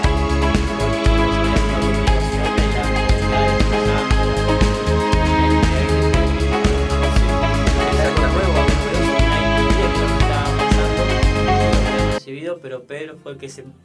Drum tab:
HH |xxxxxxxxxx-xxxxx|xxxxxxxxxx-xxxxx|xxxxxxxxxx-xxxxx|xxxxxxxxxx-xxxxx|
SD |----o-------o---|----o-------o---|----o----o--o---|----o-------o---|
BD |o---o---o---o---|o---o---o---o---|o---o---o---o---|o---o---o---o---|

HH |xxxxxxxxxx-xxxxx|xxxxxxxxxx-xxxxx|
SD |----o-------o---|----o-------o---|
BD |o---o---o---o---|o---o---o---o---|